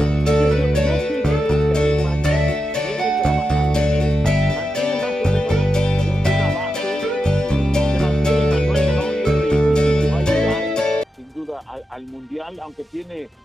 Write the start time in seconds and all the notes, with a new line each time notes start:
0.00 D2 A3 D4 F#4
0.26 D3 F#3 A3 D4 F#4 A4
0.49 A3 D4 F#4 B4
0.75 D3 F#3 A3 D4 F#4 C#5
0.87 B4
0.99 A3 D4 F#4
1.25 D2 F#3 A3 D4 F#4 A4
1.49 D2 A3 D4 F#4
1.74 D3 F#3 A3 D4 F#4
1.98 A3 D4 F#4
2.24 D2 D3 F#3 A3 D4 F#4 E5
2.48 A3 D4 F#4
2.74 D3 F#3 A3 D4 F#4 D5
2.98 A3 D4 F#4 F#5
3.23 D2 F#3 A3 D4 F#4
3.49 D2 A3 D4 F#4
3.74 D3 F#3 A3 D4 F#4
4.00 A3 D4 F#4
4.25 G1 G2 D3 G3 B3 D4 G4 E5
4.50 G3 B3 D4 G4
4.75 G2 D3 G3 B3 D4 G4 D5
4.99 G3 B3 D4 G4 B4
5.24 G1 G3 B3 D4 G4
5.49 G1 G3 B3 D4 G4 B4
5.74 G2 D3 G3 B3 D4 G4
5.99 G3 B3 D4 G4
6.24 G1 G2 D3 G3 B3 D4 G4 E5
6.49 G3 B3 D4 G4
6.74 G2 D3 G3 B3 D4 G4 D5
6.99 G3 B3 D4 G4 B4
7.24 G1 G3 B3 D4 G4
7.49 C#2 G3 B3 D4 G4
7.74 G2 D3 G3 B3 D4 G4
7.99 D2 A3 D4 F#4
8.25 D3 F#3 A3 D4 F#4 A4
8.51 A3 D4 F#4 B4
8.74 D3 F#3 A3 D4 F#4 C#5
8.88 B4
9.01 A3 D4 F#4
9.25 D2 F#3 A3 D4 F#4 A4
9.50 D2 A3 D4 F#4
9.75 D3 F#3 A3 D4 F#4
10.00 A3 D4 F#4
10.26 A1 A2 E3 A3 C#4 E4 A4 E5
10.50 A3 C#4 E4 A4
10.76 A2 E3 A3 C#4 E4 A4 D5